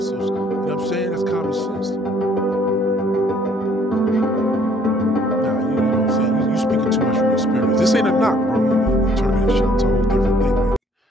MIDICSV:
0, 0, Header, 1, 3, 480
1, 0, Start_track
1, 0, Key_signature, 0, "minor"
1, 0, Tempo, 618557
1, 1117, Time_signature, 4, 2, 24, 8
1, 8352, End_track
2, 0, Start_track
2, 0, Title_t, "Felt piano"
2, 0, Program_c, 0, 0
2, 0, Control_c, 0, 64, 127
2, 0, Note_on_c, 0, 55, 68
2, 0, Note_on_c, 0, 59, 86
2, 0, Note_on_c, 0, 71, 61
2, 151, Note_off_c, 0, 55, 0
2, 151, Note_on_c, 0, 55, 84
2, 263, Note_off_c, 0, 55, 0
2, 275, Note_on_c, 0, 55, 94
2, 390, Note_off_c, 0, 55, 0
2, 393, Note_off_c, 0, 59, 0
2, 393, Note_on_c, 0, 59, 77
2, 463, Note_off_c, 0, 59, 0
2, 517, Note_off_c, 0, 71, 0
2, 517, Note_on_c, 0, 71, 64
2, 631, Note_off_c, 0, 71, 0
2, 636, Note_on_c, 0, 55, 74
2, 751, Note_off_c, 0, 55, 0
2, 876, Note_on_c, 0, 55, 85
2, 982, Note_off_c, 0, 55, 0
2, 994, Note_on_c, 0, 55, 84
2, 1110, Note_off_c, 0, 55, 0
2, 1115, Note_on_c, 0, 59, 86
2, 1185, Note_off_c, 0, 59, 0
2, 1231, Note_on_c, 0, 71, 65
2, 1348, Note_off_c, 0, 71, 0
2, 1352, Note_on_c, 0, 55, 66
2, 1469, Note_off_c, 0, 55, 0
2, 1592, Note_on_c, 0, 55, 97
2, 1701, Note_off_c, 0, 55, 0
2, 1713, Note_on_c, 0, 55, 95
2, 1829, Note_off_c, 0, 55, 0
2, 1837, Note_on_c, 0, 59, 97
2, 1905, Note_off_c, 0, 59, 0
2, 1955, Note_on_c, 0, 71, 69
2, 2070, Note_off_c, 0, 71, 0
2, 2076, Note_on_c, 0, 55, 77
2, 2191, Note_off_c, 0, 55, 0
2, 2316, Note_on_c, 0, 55, 81
2, 2425, Note_off_c, 0, 55, 0
2, 2437, Note_on_c, 0, 55, 91
2, 2551, Note_off_c, 0, 55, 0
2, 2554, Note_on_c, 0, 59, 97
2, 2624, Note_off_c, 0, 59, 0
2, 2677, Note_on_c, 0, 71, 74
2, 2791, Note_off_c, 0, 71, 0
2, 2798, Note_on_c, 0, 55, 67
2, 2912, Note_off_c, 0, 55, 0
2, 3036, Note_on_c, 0, 57, 97
2, 3047, Control_c, 0, 64, 0
2, 3146, Note_off_c, 0, 57, 0
2, 3158, Note_on_c, 0, 57, 96
2, 3182, Control_c, 0, 64, 127
2, 3272, Note_off_c, 0, 57, 0
2, 3278, Note_on_c, 0, 60, 90
2, 3346, Note_off_c, 0, 60, 0
2, 3395, Note_on_c, 0, 72, 69
2, 3510, Note_off_c, 0, 72, 0
2, 3518, Note_on_c, 0, 57, 80
2, 3632, Note_off_c, 0, 57, 0
2, 3758, Note_on_c, 0, 57, 94
2, 3865, Note_off_c, 0, 57, 0
2, 3877, Note_on_c, 0, 57, 96
2, 3991, Note_off_c, 0, 57, 0
2, 3999, Note_on_c, 0, 60, 94
2, 4066, Note_off_c, 0, 60, 0
2, 4121, Note_on_c, 0, 72, 74
2, 4233, Note_off_c, 0, 72, 0
2, 4241, Note_on_c, 0, 57, 68
2, 4353, Note_off_c, 0, 57, 0
2, 4478, Note_on_c, 0, 57, 99
2, 4586, Note_off_c, 0, 57, 0
2, 4597, Note_on_c, 0, 57, 105
2, 4711, Note_off_c, 0, 57, 0
2, 4718, Note_on_c, 0, 60, 91
2, 4786, Note_off_c, 0, 60, 0
2, 4839, Note_on_c, 0, 72, 72
2, 4952, Note_off_c, 0, 72, 0
2, 4961, Note_on_c, 0, 57, 82
2, 5073, Note_off_c, 0, 57, 0
2, 5198, Note_on_c, 0, 57, 95
2, 5309, Note_off_c, 0, 57, 0
2, 5321, Note_on_c, 0, 57, 99
2, 5433, Note_off_c, 0, 57, 0
2, 5439, Note_on_c, 0, 60, 104
2, 5506, Note_off_c, 0, 60, 0
2, 5556, Note_on_c, 0, 72, 77
2, 5671, Note_off_c, 0, 72, 0
2, 5677, Note_on_c, 0, 57, 76
2, 5791, Note_off_c, 0, 57, 0
2, 5914, Note_on_c, 0, 57, 101
2, 6020, Note_off_c, 0, 57, 0
2, 6032, Note_on_c, 0, 57, 95
2, 6149, Note_off_c, 0, 57, 0
2, 6154, Note_on_c, 0, 60, 96
2, 6224, Note_off_c, 0, 60, 0
2, 6274, Note_on_c, 0, 72, 74
2, 6390, Note_off_c, 0, 72, 0
2, 6393, Note_on_c, 0, 57, 80
2, 6509, Note_off_c, 0, 57, 0
2, 6634, Note_on_c, 0, 57, 97
2, 6744, Note_off_c, 0, 57, 0
2, 6756, Note_on_c, 0, 57, 101
2, 6871, Note_off_c, 0, 57, 0
2, 6876, Note_on_c, 0, 55, 78
2, 6887, Control_c, 0, 64, 0
2, 6991, Note_off_c, 0, 55, 0
2, 7017, Control_c, 0, 64, 127
2, 7116, Note_on_c, 0, 55, 97
2, 7224, Note_off_c, 0, 55, 0
2, 7236, Note_on_c, 0, 55, 99
2, 7351, Note_off_c, 0, 55, 0
2, 7355, Note_on_c, 0, 59, 104
2, 7424, Note_off_c, 0, 59, 0
2, 7475, Note_on_c, 0, 71, 71
2, 7590, Note_off_c, 0, 71, 0
2, 7595, Note_on_c, 0, 55, 77
2, 7710, Note_off_c, 0, 55, 0
2, 7835, Note_on_c, 0, 55, 104
2, 7942, Note_off_c, 0, 55, 0
2, 7953, Note_on_c, 0, 55, 105
2, 8069, Note_off_c, 0, 55, 0
2, 8073, Note_on_c, 0, 59, 90
2, 8143, Note_off_c, 0, 59, 0
2, 8195, Note_on_c, 0, 71, 73
2, 8310, Note_off_c, 0, 71, 0
2, 8314, Note_on_c, 0, 55, 90
2, 8352, Note_off_c, 0, 55, 0
2, 8352, End_track
3, 0, Start_track
3, 0, Title_t, "Sub bass"
3, 0, Program_c, 1, 38
3, 6875, Note_on_c, 1, 28, 86
3, 8352, Note_off_c, 1, 28, 0
3, 8352, End_track
0, 0, End_of_file